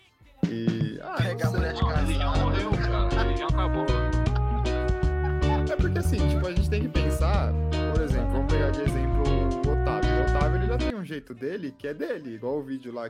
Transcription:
0.43 snare medium
0.67 snare medium
0.81 high tom medium
1.19 1.99 A#3 medium
1.19 mid tom medium
1.44 mid tom medium
1.58 floor tom medium
1.82 floor tom loud
1.96 2.32 F#1 medium
1.96 2.12 F#3 medium
1.96 2.38 C#4 medium
1.96 kick loud
1.96 closed hi-hat medium
2.34 2.57 F#1 loud
2.34 2.51 C#3 medium
2.34 2.51 A#3 medium
2.34 2.60 C#4 medium
2.34 2.51 C#4 medium
2.34 2.76 D#4 medium
2.34 2.60 F#4 medium
2.34 2.52 F#4 medium
2.34 2.60 A#4 medium
2.34 2.52 C#5 medium
2.34 closed hi-hat medium
2.59 closed hi-hat medium
2.72 2.95 A#1 medium
2.72 2.89 C#3 medium
2.72 3.50 F4 loud
2.72 kick loud
2.72 cross-stick loud
2.72 closed hi-hat medium
2.98 3.11 G#1 medium
3.10 3.34 F#1 medium
3.10 3.28 C#3 medium
3.10 3.28 A#3 medium
3.10 3.37 C#4 medium
3.10 3.28 C#4 medium
3.10 3.35 F#4 medium
3.10 3.29 F#4 medium
3.10 3.35 A#4 medium
3.10 3.29 C#5 medium
3.10 closed hi-hat medium
3.36 3.42 F#4 soft
3.36 3.42 A#4 soft
3.36 closed hi-hat soft
3.49 3.72 B1 medium
3.49 4.29 D#4 loud
3.49 kick loud
3.49 closed hi-hat medium
3.74 3.84 D#3 medium
3.88 4.11 A#1 medium
3.88 4.05 C#3 medium
3.88 4.13 D#4 medium
3.88 4.05 D#4 medium
3.88 4.05 F#4 medium
3.88 4.14 F#4 medium
3.88 4.05 B4 medium
3.88 4.14 B4 loud
3.88 4.06 D#5 medium
3.88 closed hi-hat medium
4.13 4.26 A#1 medium
4.13 closed hi-hat soft
4.26 4.86 B1 medium
4.26 4.43 B2 medium
4.26 4.68 G#4 loud
4.26 kick loud
4.26 cross-stick loud
4.26 closed hi-hat medium
4.51 4.61 A#2 medium
4.65 4.81 B2 medium
4.65 4.90 D#4 medium
4.65 4.82 D#4 medium
4.65 4.91 F#4 medium
4.65 4.82 F#4 medium
4.65 6.19 F#4 loud
4.65 4.91 B4 loud
4.65 4.82 B4 medium
4.65 4.83 D#5 medium
4.65 closed hi-hat medium
4.88 kick medium
4.88 closed hi-hat medium
5.03 5.39 D2 loud
5.03 5.20 D3 medium
5.03 kick loud
5.03 closed hi-hat medium
5.42 5.64 D2 loud
5.42 5.58 C#3 medium
5.42 5.67 D4 medium
5.42 5.59 D4 medium
5.42 5.67 F#4 medium
5.42 5.59 F#4 medium
5.42 5.68 A4 medium
5.42 5.59 A4 medium
5.42 5.59 D5 medium
5.42 closed hi-hat medium
5.67 closed hi-hat soft
5.79 6.02 F#2 medium
5.79 5.96 C#3 medium
5.79 kick loud
5.79 cross-stick loud
5.79 closed hi-hat medium
6.05 6.18 E2 medium
6.18 6.41 D2 medium
6.18 6.35 C#3 medium
6.18 6.35 D4 medium
6.18 6.36 F#4 medium
6.18 6.36 A4 medium
6.18 6.36 D5 medium
6.18 closed hi-hat medium
6.44 closed hi-hat soft
6.56 6.80 D#2 medium
6.56 kick loud
6.56 closed hi-hat medium
6.81 6.91 D#3 medium
6.95 7.18 C#2 medium
6.95 7.12 C#3 medium
6.95 7.12 D#4 medium
6.95 7.12 F#4 medium
6.95 7.12 A#4 medium
6.95 7.13 D#5 medium
6.95 closed hi-hat medium
7.19 7.33 C#2 medium
7.19 closed hi-hat soft
7.34 7.93 D#2 loud
7.34 8.13 A#3 medium
7.34 kick loud
7.34 cross-stick loud
7.34 closed hi-hat medium
7.72 7.89 D#4 medium
7.72 7.89 F#4 medium
7.72 7.89 A#4 loud
7.72 7.90 D#5 medium
7.72 closed hi-hat medium
7.95 kick medium
7.95 closed hi-hat soft
8.10 8.46 F#1 loud
8.10 8.27 F#3 medium
8.10 8.51 C#4 loud
8.10 kick loud
8.10 closed hi-hat medium
8.49 8.72 F#1 loud
8.49 8.65 C#3 medium
8.49 8.66 C#4 medium
8.49 8.89 D#4 loud
8.49 8.66 F#4 medium
8.49 8.66 A#4 medium
8.49 8.67 C#5 medium
8.49 closed hi-hat medium
8.74 closed hi-hat soft
8.86 9.10 A#1 loud
8.86 9.04 C#3 medium
8.86 9.66 F4 loud
8.86 kick loud
8.86 cross-stick loud
8.86 closed hi-hat medium
9.12 9.25 G#1 medium
9.25 9.48 F#1 medium
9.25 9.42 C#3 medium
9.25 9.42 C#4 medium
9.25 9.43 F#4 medium
9.25 9.43 A#4 medium
9.25 9.43 C#5 medium
9.25 closed hi-hat medium
9.51 closed hi-hat soft
9.64 9.87 B1 medium
9.64 10.79 F#4 loud
9.64 kick loud
9.64 closed hi-hat medium
9.89 9.98 D#3 medium
10.03 10.25 A#1 medium
10.03 10.19 C#3 medium
10.03 10.19 D#4 medium
10.03 10.19 F#4 medium
10.03 10.20 B4 loud
10.03 10.20 D#5 loud
10.03 closed hi-hat medium
10.27 10.40 A#1 loud
10.27 closed hi-hat medium
10.41 10.90 B1 medium
10.41 10.57 B2 medium
10.41 kick loud
10.41 cross-stick loud
10.41 closed hi-hat medium
10.65 10.75 A#2 medium
10.79 10.90 B2 medium
10.79 10.90 D#4 medium
10.79 10.90 F#4 medium
10.79 10.90 B4 medium
10.79 10.90 D#5 medium
10.79 closed hi-hat medium

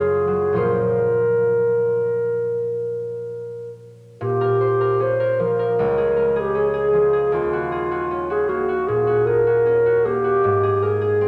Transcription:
0.00 0.62 F#2 soft
0.00 0.62 C#3 soft
0.00 0.26 F#3 soft
0.00 0.54 C#4 soft
0.00 0.55 F4 soft
0.00 0.57 G#4 soft
0.27 0.62 F#3 soft
0.53 4.20 A#2 soft
0.53 4.44 F3 soft
0.53 4.45 C#4 soft
0.53 4.46 F4 soft
0.53 4.23 C5 soft
0.58 3.73 A#4 soft
4.21 5.82 A#2 soft
4.21 5.04 G4 soft
4.41 4.79 A#4 soft
4.61 4.94 C5 soft
4.81 5.19 A#4 soft
5.00 6.53 C#4 soft
5.00 5.41 C5 medium
5.20 5.58 A#4 soft
5.39 6.92 F3 soft
5.39 6.41 A#4 soft
5.59 5.82 A#4 soft
5.79 7.37 C#2 soft
5.98 6.35 G#4 soft
6.17 6.49 A#4 soft
6.36 6.58 G4 soft
6.36 6.72 G#4 soft
6.55 8.09 C#4 soft
6.55 7.33 G#4 medium
6.74 7.12 G#4 soft
6.93 10.83 F3 soft
7.13 7.36 G#4 soft
7.32 10.46 D#2 soft
7.32 8.33 F4 soft
7.53 7.90 F#4 soft
7.72 8.05 G#4 soft
7.91 8.29 F#4 soft
8.11 9.65 C#4 soft
8.30 8.67 F#4 soft
8.30 8.50 G#4 soft
8.49 10.04 A#3 soft
8.49 8.89 F#4 soft
8.69 9.06 F#4 soft
8.88 10.47 A#2 soft
8.88 9.28 G#4 medium
9.07 9.46 F#4 soft
9.26 9.60 G#4 soft
9.26 10.07 A#4 medium
9.47 9.85 F#4 soft
9.66 10.47 C#4 soft
9.86 10.23 F#4 soft
10.05 11.28 A#3 soft
10.05 10.85 G4 medium
10.24 10.47 F#4 soft
10.44 11.28 G#2 soft
10.63 11.00 G#4 soft
10.82 11.28 G#4 soft
10.82 11.16 A#4 soft
11.01 11.28 G#4 soft
11.21 11.28 C4 soft

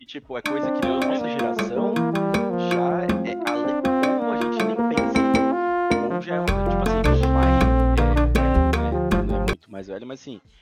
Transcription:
0.45 0.83 D4 medium
0.45 high conga soft
0.45 high timbale medium
0.45 claves medium
0.63 0.79 C4 medium
0.63 0.79 C5 medium
0.63 high conga soft
0.82 1.20 C4 medium
0.82 0.98 F4 medium
0.82 0.98 F5 medium
0.82 high conga medium
0.82 high timbale medium
0.82 low timbale medium
1.01 1.32 D4 medium
1.01 1.32 D5 medium
1.01 high conga soft
1.01 high timbale medium
1.01 claves medium
1.19 1.55 A#3 medium
1.19 high conga soft
1.39 1.70 F4 medium
1.39 1.70 F5 medium
1.39 high conga soft
1.39 high timbale medium
1.56 1.65 A3 medium
1.56 high conga soft
1.56 high timbale medium
1.56 low timbale medium
1.56 claves medium
1.75 1.95 G3 medium
1.75 1.92 A#3 medium
1.75 1.92 A#4 medium
1.75 high conga soft
1.94 2.27 E3 medium
1.94 2.12 A#3 medium
1.94 2.27 E4 medium
1.94 high conga soft
1.94 high timbale medium
2.13 2.52 G3 medium
2.13 high conga soft
2.13 high timbale medium
2.33 2.65 A#3 medium
2.33 2.64 A#4 medium
2.33 high conga medium
2.33 high timbale medium
2.33 low timbale medium
2.33 claves medium
2.50 3.27 F3 medium
2.50 high conga soft
2.71 3.02 F4 medium
2.71 3.02 F5 medium
2.71 high conga soft
2.71 high timbale medium
2.71 claves medium
2.90 high conga soft
3.08 3.24 C4 medium
3.08 3.24 C5 medium
3.08 high conga medium
3.08 high timbale medium
3.08 low timbale medium
3.26 3.58 F4 medium
3.26 3.58 F5 medium
3.39 3.46 E4 medium
3.44 3.82 D4 medium
3.44 high conga soft
3.44 high timbale medium
3.44 claves medium
3.64 3.80 C4 medium
3.64 3.80 C5 medium
3.64 high conga soft
3.82 4.20 C4 medium
3.82 3.99 F4 medium
3.82 4.00 F5 medium
3.82 high conga medium
3.82 high timbale medium
3.82 low timbale medium
4.02 4.33 D4 medium
4.02 4.33 D5 medium
4.02 high conga soft
4.02 high timbale medium
4.02 claves medium
4.19 4.58 A#3 medium
4.19 high conga soft
4.40 4.71 F4 medium
4.40 4.71 F5 medium
4.40 high conga soft
4.40 high timbale medium
4.57 4.75 A3 medium
4.57 high conga soft
4.57 high timbale medium
4.57 low timbale medium
4.57 claves medium
4.76 4.93 A#3 medium
4.76 4.94 A#3 medium
4.76 4.94 A#4 medium
4.76 high conga soft
4.94 5.13 A#3 medium
4.94 5.09 C4 loud
4.94 5.09 E4 medium
4.94 5.09 G4 medium
4.94 high conga medium
4.94 high timbale medium
4.94 claves medium
5.14 5.54 C4 medium
5.14 5.28 C4 medium
5.14 5.28 E4 medium
5.14 5.28 G4 medium
5.14 high conga medium
5.14 high timbale medium
5.14 claves medium
5.34 5.47 C4 medium
5.34 5.47 E4 medium
5.34 5.47 G4 medium
5.34 high conga medium
5.34 high timbale loud
5.34 claves medium
5.52 6.09 F4 medium
5.90 6.03 D4 medium
5.90 6.03 F4 medium
5.90 6.03 A#4 medium
5.90 high conga medium
5.90 high timbale medium
5.90 claves medium
6.10 6.18 F3 medium
6.29 6.49 F3 medium
6.47 7.00 F1 medium
6.47 6.85 G3 medium
6.47 high bongo medium
6.47 high conga soft
6.47 high timbale medium
6.47 claves medium
6.66 6.97 F3 medium
6.66 6.97 F4 medium
6.66 6.97 F5 medium
6.66 high bongo soft
6.66 high conga soft
6.85 7.03 A3 medium
6.85 high bongo medium
6.85 high conga medium
6.85 high timbale medium
6.85 low timbale medium
7.04 7.56 C2 medium
7.04 7.35 A3 medium
7.04 7.13 D4 medium
7.04 7.35 A4 medium
7.04 7.36 C5 medium
7.04 high bongo soft
7.04 high conga soft
7.04 high timbale medium
7.04 claves medium
7.22 7.94 C4 loud
7.22 high bongo medium
7.22 high conga soft
7.41 7.57 F3 medium
7.41 7.57 F4 medium
7.41 7.57 F5 medium
7.41 high conga soft
7.41 high timbale medium
7.60 8.48 A#1 medium
7.60 7.91 A3 medium
7.60 7.92 A4 medium
7.60 7.92 C5 medium
7.60 high bongo soft
7.60 low bongo medium
7.60 high conga soft
7.60 high timbale medium
7.60 low timbale medium
7.60 claves medium
7.79 high bongo soft
7.79 high conga soft
7.97 8.29 D3 medium
7.97 8.15 A#3 medium
7.97 8.29 D4 medium
7.97 8.29 D5 medium
7.97 high bongo medium
7.97 high conga soft
7.97 high timbale medium
8.16 8.24 D4 medium
8.16 high bongo soft
8.16 high conga soft
8.16 high timbale medium
8.35 8.51 D3 medium
8.35 8.71 C4 loud
8.35 8.51 D4 medium
8.35 8.51 D5 medium
8.35 high bongo medium
8.35 high conga medium
8.35 high timbale medium
8.35 low timbale medium
8.35 claves medium
8.53 9.07 D2 medium
8.53 8.85 F3 medium
8.53 8.85 F4 medium
8.53 8.85 G4 medium
8.53 high bongo soft
8.53 high conga soft
8.73 8.91 A#3 medium
8.73 high bongo medium
8.73 high conga soft
8.73 high timbale medium
8.73 claves medium
8.91 9.22 F3 medium
8.91 9.10 F3 medium
8.91 9.22 F4 medium
8.91 9.23 G4 medium
8.91 high conga soft
9.11 9.53 G1 medium
9.11 9.20 F3 medium
9.11 high bongo soft
9.11 low bongo medium
9.11 high conga medium
9.11 high timbale medium
9.11 low timbale medium
9.29 9.53 F3 medium
9.29 9.51 F3 medium
9.29 9.53 F4 medium
9.29 9.53 G4 medium
9.29 high bongo soft
9.29 high conga medium
9.48 9.53 G3 medium
9.48 high bongo medium
9.48 high conga soft
9.48 high timbale medium
9.48 claves medium

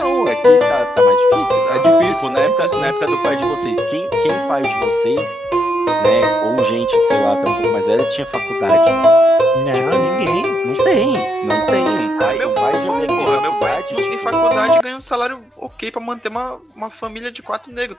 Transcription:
0.00 0.25 F4 medium
0.26 0.43 D4 medium
0.44 0.60 B3 medium
0.61 0.95 D4 medium
0.97 1.31 B4 medium
1.32 1.49 G4 medium
1.50 1.84 C4 medium
1.84 2.01 E4 medium
2.02 2.36 G4 medium
2.37 2.71 C5 medium
2.72 3.06 G#4 medium
3.07 3.24 F4 medium
3.25 3.42 C#4 medium
3.42 3.76 F4 medium
3.78 4.12 C#5 medium
4.12 4.29 A#4 medium
4.29 4.64 C#4 medium
4.64 4.81 G4 medium
4.82 5.16 A#4 medium
5.17 5.51 C#5 medium
5.52 5.86 F4 medium
5.87 6.04 D#4 medium
6.04 6.22 C4 medium
6.22 6.57 D#4 medium
6.58 6.92 C5 medium
6.93 7.10 A#4 medium
7.10 7.44 C#4 medium
7.46 7.63 F4 medium
7.64 7.98 A#4 medium
7.99 8.33 C#5 medium
8.34 8.68 G4 medium
8.69 8.86 E4 medium
8.86 9.03 C4 medium
9.04 9.38 E4 medium
9.40 9.73 C5 medium
9.74 9.91 G4 medium
9.92 10.26 C4 medium
10.27 10.43 F4 medium
10.44 10.78 G4 medium
10.79 11.14 C5 medium
11.14 11.49 F#4 medium
11.50 11.67 D#4 medium
11.68 11.85 C4 medium
11.86 12.20 D#4 medium
12.20 12.55 C5 medium
12.56 12.73 G#4 medium
12.73 13.08 C#4 medium
13.09 13.26 F4 medium
13.26 13.61 G#4 medium
13.61 13.96 C#5 medium
13.98 14.31 G4 medium
14.32 14.49 E4 medium
14.51 14.67 C4 medium
14.68 14.81 E4 medium

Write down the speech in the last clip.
Não, é que tá, tá mais difícil. Dá, É difícil. Tipo, na, é época, difícil na mesmo. época do pai de vocês, quem, quem pai de vocês, né, ou gente, sei lá, até um pouco mais velha, tinha faculdade? Não, Tipo, ninguém. Não tem, não tem. Um pai, meu um pai de Pai, alguém que porra, tem meu pai não tem tipo, faculdade e ganha um salário ok pra manter uma, uma família de quatro negros,